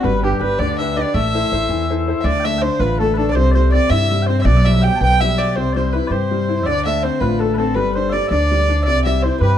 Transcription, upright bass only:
0.04 0.33 G1 loud
0.41 0.55 G1 medium
0.59 1.02 D2 medium
1.14 1.43 A1 loud
1.52 1.66 A1 medium
1.69 2.12 E2 medium
2.24 2.67 D2 loud
2.79 3.35 A1 loud
3.35 3.77 C2 loud
3.90 4.46 G2 medium
4.45 4.88 B1 loud
5.01 5.55 B1 loud
5.55 5.98 C2 loud
6.10 6.65 G2 medium
6.65 7.08 D2 loud
7.21 7.76 A1 loud
7.76 8.18 G1 loud
8.31 8.86 D2 loud
8.86 9.28 C2 loud
9.41 9.57 G2 medium

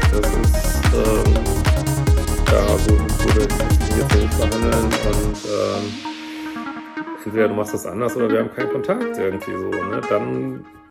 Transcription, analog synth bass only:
0.13 0.20 D#1 medium
0.23 0.30 E1 loud
0.34 0.40 D#1 medium
0.54 0.61 D#1 medium
0.64 0.71 D#1 loud
0.74 0.81 C#2 loud
0.95 1.01 D#1 medium
1.05 1.12 D#1 loud
1.15 1.22 D#1 medium
1.36 1.42 D#1 medium
1.46 1.52 D#1 loud
1.56 1.63 D#1 medium
1.76 1.83 C#2 medium
1.87 1.93 C#2 loud
1.97 2.03 C#2 medium
2.17 2.24 D#1 medium
2.27 2.34 D#1 loud
2.38 2.44 D#1 medium
2.58 2.65 D#1 medium
2.68 2.75 D#2 loud
2.78 2.85 D#1 loud
2.99 3.05 D#2 medium
3.09 3.16 D#1 loud
3.19 3.26 D#1 medium
3.40 3.46 D#1 medium
3.50 3.56 E1 loud
3.60 3.67 D#1 medium
3.80 3.87 D#1 medium
3.91 3.97 D#1 loud
4.01 4.07 C#2 medium
4.21 4.28 D#1 medium
4.31 4.38 D#1 loud
4.42 4.48 D#1 medium
4.62 4.69 D#1 medium
4.72 4.79 C#2 loud
4.83 4.89 C#2 medium
5.03 5.10 D#1 medium
5.13 5.20 D#1 loud
5.23 5.30 D#1 medium

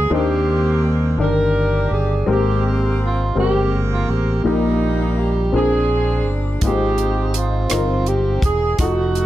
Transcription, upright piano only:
0.00 0.13 G2 soft
0.00 0.13 F4 medium
0.00 0.13 G4 soft
0.00 0.13 G#4 soft
0.00 0.13 B4 medium
0.10 1.15 D#3 soft
0.10 1.05 D4 medium
0.10 1.06 D#4 medium
0.10 1.06 A#4 soft
0.10 1.06 C5 medium
1.18 2.14 D#3 soft
1.18 2.14 D4 soft
1.18 2.14 A#4 soft
1.18 2.15 D5 soft
2.26 3.32 G#2 soft
2.26 3.23 G#3 soft
2.26 3.22 C4 medium
2.26 3.23 G4 medium
2.26 3.23 A#4 medium
3.35 4.31 G#3 soft
3.35 4.31 C4 soft
3.35 4.31 G4 soft
3.35 4.32 A#4 medium
4.44 5.49 A#2 soft
4.44 5.39 A#3 soft
4.44 5.40 D#4 medium
4.44 5.40 G4 soft
4.44 5.40 A#4 medium
5.52 6.58 A#2 soft
5.52 6.48 C4 medium
5.52 6.48 D4 soft
5.52 6.48 G#4 soft
5.52 6.49 A#4 soft
6.62 7.67 G#2 soft
6.62 7.58 G#3 medium
6.62 6.69 A#3 soft
6.62 7.57 D#4 soft
6.62 7.57 F4 soft
6.68 7.60 C4 medium
7.70 8.65 C4 soft
7.70 8.65 D#4 soft
7.70 8.66 F4 soft
7.70 8.66 A#4 medium
8.79 9.26 F3 medium
8.79 9.26 D#4 medium
8.79 9.26 F#4 medium
8.79 9.26 A4 medium

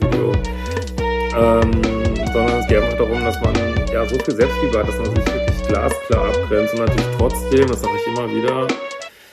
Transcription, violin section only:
0.02 0.11 C#5 medium
0.12 0.43 B4 medium
0.45 0.53 A#4 medium
0.55 0.73 B4 medium
0.98 1.38 A#4 loud
1.41 1.71 A#4 medium
1.73 1.82 B4 medium
1.84 2.14 C#5 medium
2.16 2.25 E5 medium
2.27 2.67 F#5 medium
2.69 3.10 D5 loud
3.12 3.43 F#5 medium
3.45 3.53 E5 medium
3.55 3.86 D5 loud
3.87 3.96 C#5 medium
3.98 4.16 D5 medium
4.41 4.81 B4 loud
4.84 5.14 B4 medium
5.16 5.25 C#5 medium
5.27 5.57 D5 medium
5.59 6.09 C#5 medium
6.12 6.53 B4 loud
6.55 6.85 D5 medium
6.88 6.96 C#5 medium
6.98 7.28 B4 medium
7.30 7.39 A#4 medium
7.41 7.59 B4 medium
7.84 8.24 A#4 loud
8.27 8.57 A#4 medium
8.59 8.68 B4 medium
8.70 9.00 C#5 medium
9.02 9.10 E5 medium

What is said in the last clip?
Video. Ähm, sondern es geht einfach darum, dass man ja so viel Selbstliebe hat, dass man sich wirklich glasklar abgrenzt und natürlich trotzdem, das sage ich immer wieder,